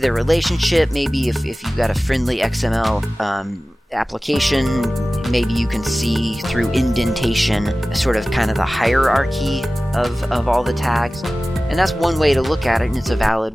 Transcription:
0.03 G1, cross-stick, shaker
0.16 shaker
0.33 shaker
0.45 A#1, kick, clap, shaker
0.63 cross-stick, shaker
0.76 kick, shaker
0.93 shaker
1.06 D2, cross-stick, shaker
1.23 shaker
1.36 cross-stick, shaker
1.53 shaker
1.66 F1, clap, shaker
1.84 shaker
1.96 kick, shaker
2.14 shaker
2.26 shaker
2.43 A1, cross-stick, shaker
2.56 shaker
2.73 shaker
2.85 A1, kick, clap, shaker
3.03 cross-stick, shaker
4.33 G1 G3 G4 A#4 D5, kick, low conga, shaker
4.38 D5
4.54 shaker
4.66 G4 A#4, high conga, shaker
4.83 G1, cross-stick, shaker
4.96 shaker
5.13 high conga, shaker
5.25 A#1 G4 A#4, kick, clap, low conga, shaker
5.43 cross-stick, shaker
5.56 kick, shaker
5.73 shaker
5.86 D2 E4 G4, cross-stick, shaker
6.03 shaker
6.16 cross-stick, high conga, shaker
6.33 high conga, shaker
6.43 F1 F3 F4 A4, clap, low conga, shaker
6.48 E5
6.64 shaker
6.76 C5 E5, kick, low conga, shaker
6.94 shaker
7.05 A4 C5, high conga, shaker
7.23 A1, cross-stick, shaker
7.36 shaker
7.53 high conga, shaker
7.66 A1 A4 C5, kick, low conga, shaker
7.83 cross-stick, shaker
7.96 kick, shaker
8.13 shaker
8.26 C2 E4 G4, cross-stick, shaker
8.43 shaker
8.56 cross-stick, high conga, shaker
8.73 high conga, shaker
8.86 F4 A4, kick, cross-stick, clap, low conga, shaker
9.03 shaker
9.13 G1 G3 G4 A#4 D5, kick, low conga, shaker
9.18 D5
9.34 shaker
9.45 G4 A#4, high conga, shaker
9.63 G1, cross-stick, shaker
9.76 shaker
9.93 high conga, shaker
10.05 A#1 G4 A#4, kick, clap, low conga, shaker
10.23 cross-stick, shaker
10.36 kick, shaker
10.53 shaker
10.66 D2 E4 G4, cross-stick, shaker
10.83 shaker
10.96 cross-stick, high conga, shaker
11.13 high conga, shaker
11.23 F1 F3 F4 A4, clap, low conga, shaker
11.28 E5
11.44 shaker
11.56 C5 E5, kick, low conga, shaker
11.74 shaker
11.86 A4 C5, high conga, shaker
12.03 E1, cross-stick, shaker
12.16 shaker
12.33 high conga, shaker
12.45 E1 A4 C5, kick, clap, low conga, shaker
12.63 cross-stick, shaker
12.76 F1, kick, shaker
12.93 shaker
13.06 E4 G4, kick, shaker
13.23 A1, shaker

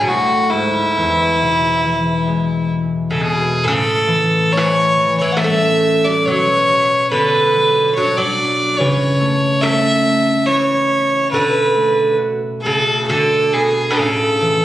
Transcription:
Already playing: D2 D3 F#3
0.01 B2 G#4
0.08 A2 F#4
0.50 G#2 E4
0.97 E2
1.42 B2
1.85 E3
2.27 G#3
3.11 C#3 A4
3.20 B2 G#4
3.64 A2 C#3 A4
4.08 E3
4.52 A3 C#5
4.57 E3
4.97 E3
5.18 E3 C#5
5.32 F#5
5.37 A3 E5
5.41 A3 C#4
6.04 F#3 D5
6.26 B2 F#3 C#5
6.69 F#3
7.11 D3 B3 B4
7.56 F#3
7.95 F#3 D4 C#5
8.17 F#3 D5
8.78 C#3 E3 C#5
9.20 A3
9.61 A3 C#4 E5
10.05 A3
10.46 E3 E4 C#5
11.31 B2 D3 B4
11.75 A3
12.19 F#4
12.62 C#3 A3 A4
13.07 D3 F#4 A4
13.53 B2 G#4
13.90 D3 B4
13.97 A2 C#3 A4
14.41 E3

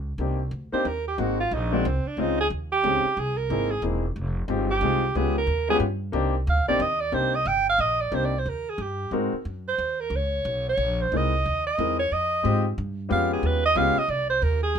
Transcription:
Already playing: C#2
0.18 C2 A#3 C4 D4 D#4 G4
0.51 D2
0.72 A#3 C4 D4 D#4 G4 C5, muted upright bass stroke
0.85 D#2 A#4
1.08 G4
1.18 G#1 G#3 A#3 C4 D#4 F#4
1.40 F4
1.51 A#1 D#4
1.72 G#3 A#3 C4 D4 D#4 F#4
1.85 C2 C4
2.05 D4, muted upright bass stroke
2.17 C#2 G#3 C4 C#4 D#4 F4
2.40 G#4
2.50 D#2
2.72 G4
2.83 C#2 G#3 C4 C#4 D#4 G#4
3.05 muted upright bass stroke
3.17 C2 G#4
3.37 A#4
3.50 G#1 A#3 C4 D#4 E4 G#4
3.71 G#4
3.82 E1 A#3 C4 D#4 E4 G#4
4.16 F1
4.48 G1 G#3 C4 D#4 F4 G4
4.71 G4
4.81 C2 G#3 C4 D#4 F4 G#4
5.15 C#2 G#3 B3 C#4 F4 G4 G#4
5.38 A#4
5.47 D#2
5.69 G#3 B3 C#4 F4 G4 G#4
5.80 G2
6.12 C2 A#3 C4 D4 D#4 G4
6.47 D2 F5
6.57 C2
6.68 A#1 A#3 C4 D4 D#4 G4 D5
6.80 D#2 D#5
7.00 D5
7.12 C2 A#3 C4 D4 D#4 G4 C5
7.35 D#5
7.45 G1 G5
7.69 F5
7.79 A#1 D#5
8.01 D5
8.11 C2 A#3 C4 D4 D#4 G4 C5
8.25 D5
8.39 C5
8.46 D#2 A#4
8.69 G#4
8.78 G2
8.82 G4
9.11 G#2 G#3 C4 D#4 F#4 A#4
9.33 muted upright bass stroke
9.45 F#2
9.68 C5
9.78 D#2
10.00 A#4
10.10 C#2
10.16 C#5
10.45 B1
10.69 C#5
10.77 A#1
11.02 C5
11.12 C2 G#3 C4 D#4 E4 A#4
11.17 D#5
11.46 D#2
11.67 D#5
11.78 E2 G#3 C4 D#4 E4 A#4
11.99 C#5
12.12 F2 D#5
12.43 G#2 G#3 C4 D#4 F4 G4
12.78 G2
13.09 F2 G#3 B3 C#4 F4 G4 F5
13.33 G#4
13.43 D#2 B4
13.65 D#5
13.75 C#2 G#3 B3 C#4 F4 G4 F5
13.97 D#5, muted upright bass stroke
14.08 C2 D5
14.30 C5
14.42 D#2 A#4
14.63 G#4
14.75 A#1

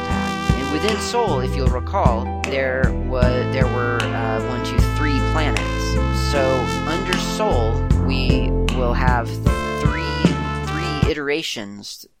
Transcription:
Already playing: G3 B3 E4 G4 B4
0.09 E2 E3 G3 E4 G4 B4, shaker
0.48 G3 E4 G4 B4, kick, shaker
0.68 E4 G4 B4
0.89 E3 G3 E4 G4 B4, finger snap, shaker
1.27 B1 G3 E4 G4 B4, shaker
1.47 E4 G4 B4
1.66 E2, kick, shaker
2.04 G3 E4 G4 B4 A5, kick, shaker
2.26 G5
2.44 E3 G3 B3 E4 G4 B4 D5 E5, finger snap, shaker
2.65 F5
2.83 E1 G3 E4 G4 B4, kick, shaker
3.02 E4 G4 B4
3.20 A1 A2 E3 A3 C4 E4 A4 C5 E5, kick, shaker
3.61 A3 C4 E4 G4 A4, kick, shaker
3.80 A3 C4 E4 A4
3.99 A2 A3 C4 F4 A4, finger snap, shaker
4.37 A3 C4 E4 A4, shaker
4.41 E4
4.57 A3 C4 E4 A4
4.78 A1 A4, kick, shaker
5.17 A3 C4 E4 A4, shaker
5.38 shaker
5.56 A2 E3 A3 C4 E4 A4 C5, finger snap, shaker
5.94 C2 A3 C4 E4 A4 C5, shaker
6.14 A3 C4 E4 A4, shaker
6.31 F1 F3 A3 C4 E4 F4 A4 C5, shaker
6.72 A3 C4 E4 A4, shaker
6.92 C4 E4 A4, shaker
7.12 F3 A3 C4 E4 A4, finger snap, shaker
7.51 F1 A3 C4 E4 A4, shaker
7.70 C4 E4 A4
7.90 F1, kick, shaker
8.28 A3 C4 E4 A4, kick, shaker
8.67 F3 A3 C4 E4 A4, finger snap, shaker
9.06 A1 A3 C4 E4 A4, kick, shaker
9.26 C4 E4 A4
9.44 D2 D3 A3 D4 F4 A4 C5, kick, shaker
9.49 D5
9.65 F4
9.84 A3 D4 F4 A4 B4, kick, shaker
10.03 D4 F4 A4 F5
10.22 D3 A3 D4 F4 A4, snare, shaker
10.44 F4
10.62 A3 D4 F4 A4, shaker
10.66 G4
10.82 D4 F4 A4, shaker
11.02 D2 A3 A4, kick, shaker

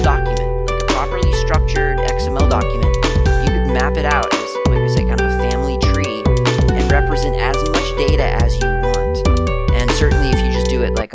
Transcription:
Already playing: A4 B4 C#5
0.04 E1 G4, kick, closed hi-hat
0.26 B4
0.37 closed hi-hat
0.68 D5, closed hi-hat
0.80 closed hi-hat
0.89 C#5, snare, clap, closed hi-hat
1.11 B4
1.23 E1, kick, closed hi-hat
1.33 A4
1.54 E1, kick, closed hi-hat
1.76 G4, closed hi-hat
1.98 B4
2.08 closed hi-hat
2.18 E2
2.30 E1
2.40 E2 D5, kick, closed hi-hat
2.51 closed hi-hat
2.61 D1 C#5, closed hi-hat
2.83 E1 B4, kick
2.94 closed hi-hat
3.04 A4, snare, clap, closed hi-hat
3.16 E1, kick
3.26 E1 G4, kick, open hi-hat
3.47 B1 A4, kick, closed hi-hat
3.69 B4
3.80 closed hi-hat
4.11 D5, closed hi-hat
4.23 closed hi-hat
4.32 C#5, snare, clap, closed hi-hat
4.55 B4
4.65 B2, kick, closed hi-hat
4.76 A4
4.97 B1, kick, closed hi-hat
5.18 G4, closed hi-hat
5.39 B4
5.51 closed hi-hat
5.82 F#2 D5, kick, closed hi-hat
5.94 closed hi-hat
6.04 C#5, closed hi-hat
6.25 B2 B4, kick
6.37 closed hi-hat
6.46 A4, snare, clap, closed hi-hat
6.54 closed hi-hat
6.58 B2, kick, closed hi-hat
6.68 B1 F#4, kick, closed hi-hat
6.80 snare
6.90 E1 G4, kick, closed hi-hat
7.11 B4
7.23 closed hi-hat
7.54 D5, closed hi-hat
7.66 closed hi-hat
7.75 C#5, snare, clap, closed hi-hat
7.97 B4
8.08 E1, kick, closed hi-hat
8.18 A4
8.40 E1, kick, closed hi-hat
8.61 G4, closed hi-hat
8.83 B4
8.94 closed hi-hat
9.04 E2
9.15 E1
9.25 E2 D5, kick, closed hi-hat
9.37 closed hi-hat
9.47 D1 C#5, closed hi-hat
9.68 E1 B4, kick
9.80 closed hi-hat
9.89 A4, snare, clap, closed hi-hat
10.01 E1, kick
10.11 E1 G4, kick, open hi-hat
10.33 B1 A4, kick, closed hi-hat
10.54 B4
10.65 closed hi-hat
10.97 D5, closed hi-hat

